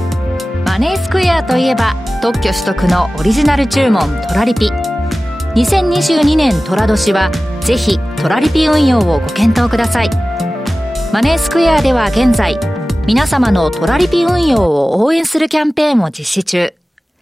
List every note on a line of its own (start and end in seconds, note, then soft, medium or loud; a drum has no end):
0.00 0.15 F2 loud
0.00 2.32 C3 medium
0.00 4.52 G3 medium
0.00 2.32 A3 medium
0.00 0.73 C4 medium
0.00 0.73 F4 medium
0.00 2.30 F4 medium
0.00 0.73 A4 medium
0.12 0.64 C5 medium
0.12 kick loud
0.12 closed hi-hat medium
0.26 0.36 F2 loud
0.40 closed hi-hat medium
0.54 0.64 F2 loud
0.67 0.78 F2 loud
0.67 1.25 E5 medium
0.67 kick loud
0.67 snare loud
0.67 closed hi-hat medium
0.95 1.05 F2 medium
0.95 closed hi-hat medium
1.09 1.19 F2 loud
1.23 1.33 F2 loud
1.23 2.06 F5 loud
1.23 kick loud
1.23 closed hi-hat medium
1.51 1.61 F3 loud
1.51 1.94 C4 medium
1.51 1.94 F4 medium
1.51 1.94 A4 medium
1.51 closed hi-hat medium
1.79 1.89 F2 loud
1.79 kick loud
1.79 snare loud
1.79 clap medium
1.79 closed hi-hat medium
2.07 2.17 F1 medium
2.07 2.36 G5 loud
2.07 open hi-hat medium
2.34 2.44 G1 loud
2.34 8.69 D3 medium
2.34 4.54 A#3 medium
2.34 2.92 D4 medium
2.34 4.54 G4 medium
2.34 2.92 G4 medium
2.34 2.92 A#4 medium
2.34 2.92 A5 loud
2.34 kick loud
2.34 closed hi-hat medium
2.48 2.58 G1 loud
2.62 closed hi-hat medium
2.76 2.86 G1 loud
2.90 3.00 G1 loud
2.90 3.46 G5 loud
2.90 kick loud
2.90 snare loud
2.90 closed hi-hat medium
3.18 3.28 G1 loud
3.18 open hi-hat medium
3.31 3.42 G1 loud
3.45 3.56 G1 loud
3.45 kick loud
3.45 closed hi-hat medium
3.73 3.83 G2 loud
3.73 4.16 D4 medium
3.73 4.16 G4 medium
3.73 4.16 A#4 loud
3.73 closed hi-hat medium
4.01 4.11 G1 loud
4.01 4.53 F5 loud
4.01 kick loud
4.01 snare loud
4.01 clap loud
4.01 closed hi-hat medium
4.28 4.39 C2 loud
4.28 open hi-hat medium
4.56 4.67 D2 loud
4.56 6.76 A3 medium
4.56 6.76 C4 medium
4.56 5.14 D4 medium
4.56 5.14 F4 medium
4.56 11.19 F4 medium
4.56 5.14 A4 medium
4.56 5.08 F5 loud
4.56 kick loud
4.56 closed hi-hat medium
4.70 4.80 D2 medium
4.84 closed hi-hat medium
4.98 5.08 D2 medium
5.12 5.22 D2 loud
5.12 5.69 E5 loud
5.12 kick loud
5.12 snare loud
5.12 closed hi-hat medium
5.40 5.50 D2 loud
5.40 closed hi-hat medium
5.53 5.64 D2 medium
5.67 5.78 D2 loud
5.67 6.23 D5 loud
5.67 kick loud
5.67 closed hi-hat medium
5.95 6.05 D3 loud
5.95 6.38 D4 medium
5.95 6.38 F4 medium
5.95 6.39 G4 medium
5.95 closed hi-hat medium
6.23 6.33 D2 loud
6.23 6.75 C5 medium
6.23 kick loud
6.23 snare loud
6.23 clap medium
6.23 closed hi-hat medium
6.51 6.61 C2 loud
6.51 open hi-hat medium
6.78 6.89 D2 loud
6.78 8.71 F3 medium
6.78 8.71 A#3 medium
6.78 7.36 D4 medium
6.78 7.36 F4 medium
6.78 7.36 A#4 medium
6.78 7.05 C5 loud
6.78 kick loud
6.78 closed hi-hat medium
6.93 7.03 D2 loud
7.06 8.14 D5 medium
7.06 closed hi-hat medium
7.20 7.30 D2 loud
7.34 7.44 D2 medium
7.34 kick loud
7.34 snare loud
7.34 closed hi-hat medium
7.62 7.72 D2 loud
7.62 closed hi-hat medium
7.76 7.86 D2 medium
7.90 8.00 D2 loud
7.90 kick loud
7.90 closed hi-hat medium
8.17 8.28 D3 loud
8.17 8.61 D4 medium
8.17 8.61 F4 medium
8.17 8.61 A#4 loud
8.17 closed hi-hat medium
8.45 8.55 D2 loud
8.45 8.97 C5 loud
8.45 kick loud
8.45 snare loud
8.45 clap medium
8.45 closed hi-hat medium
8.73 9.04 F2 loud
8.73 11.21 C3 medium
8.73 13.41 G3 medium
8.73 11.21 A3 medium
8.73 9.62 C4 medium
8.73 9.62 F4 medium
8.73 9.62 A4 medium
8.73 open hi-hat medium
9.01 9.53 C5 loud
9.01 kick loud
9.01 closed hi-hat medium
9.15 9.25 F2 loud
9.29 closed hi-hat medium
9.43 9.53 F2 loud
9.56 9.67 F2 loud
9.56 10.14 E5 loud
9.56 kick loud
9.56 snare loud
9.56 closed hi-hat medium
9.84 9.94 F2 loud
9.84 closed hi-hat medium
9.98 10.08 F2 loud
10.12 10.22 F2 loud
10.12 10.56 F5 loud
10.12 kick loud
10.12 closed hi-hat medium
10.40 10.50 F3 loud
10.40 10.83 C4 medium
10.40 10.83 F4 medium
10.40 10.83 A4 medium
10.40 closed hi-hat medium
10.55 10.68 D5 loud
10.67 10.78 F2 loud
10.67 11.20 E5 loud
10.67 kick loud
10.67 snare loud
10.67 clap loud
10.67 closed hi-hat medium
10.95 11.05 F1 medium
10.95 open hi-hat medium
11.23 11.33 G1 loud
11.23 13.43 D3 medium
11.23 13.43 A#3 medium
11.23 11.80 D4 medium
11.23 11.80 G4 medium
11.23 13.43 G4 medium
11.23 11.80 A#4 medium
11.23 12.03 D5 loud
11.23 kick loud
11.23 closed hi-hat medium
11.37 11.47 G1 loud
11.51 closed hi-hat medium
11.65 11.75 G1 loud
11.78 11.89 G1 loud
11.78 kick loud
11.78 snare loud
11.78 closed hi-hat medium
12.06 12.16 G1 loud
12.06 13.14 D5 medium
12.06 open hi-hat medium
12.20 12.30 G1 medium
12.34 12.44 G1 loud
12.34 kick loud
12.34 closed hi-hat medium
12.34 high tom medium
12.48 high tom medium
12.62 12.72 G2 loud
12.62 13.05 D4 medium
12.62 13.05 G4 medium
12.62 13.05 A#4 medium
12.62 closed hi-hat medium
12.62 mid tom medium
12.76 mid tom medium
12.89 13.00 G1 loud
12.89 kick loud
12.89 closed hi-hat medium
12.89 mid tom medium
13.04 mid tom medium
13.17 13.28 A1 loud
13.17 floor tom loud
13.17 open hi-hat medium
13.31 floor tom medium
13.45 13.55 A#1 loud
13.45 14.67 D3 medium
13.45 14.67 F3 medium
13.45 14.67 A#3 medium
13.45 13.60 D4 medium
13.45 13.60 F4 medium
13.45 14.67 F4 medium
13.45 13.60 A#4 medium
13.45 13.97 A#4 loud
13.45 kick loud
13.45 closed hi-hat medium
13.59 13.69 A#1 loud
13.73 14.30 D4 medium
13.73 14.30 F4 medium
13.73 14.30 A#4 medium
13.73 closed hi-hat medium
13.87 13.97 A#1 medium
13.87 closed hi-hat soft
14.01 14.11 A#1 loud
14.01 14.58 D5 loud
14.01 snare loud
14.01 closed hi-hat medium
14.28 14.39 A#2 loud
14.28 kick medium
14.28 closed hi-hat medium
14.43 closed hi-hat soft
14.56 14.67 A#1 loud
14.56 14.67 E5 loud
14.56 kick medium
14.56 closed hi-hat medium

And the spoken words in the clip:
マネースクエアといえば、特許取得のオリジナル注文トラリピ。2022年トラ年は、ぜひトラリピ運用をご検討ください。マネースクエアでは現在、皆様のトラリピ運用を応援するキャンペーンを実施中。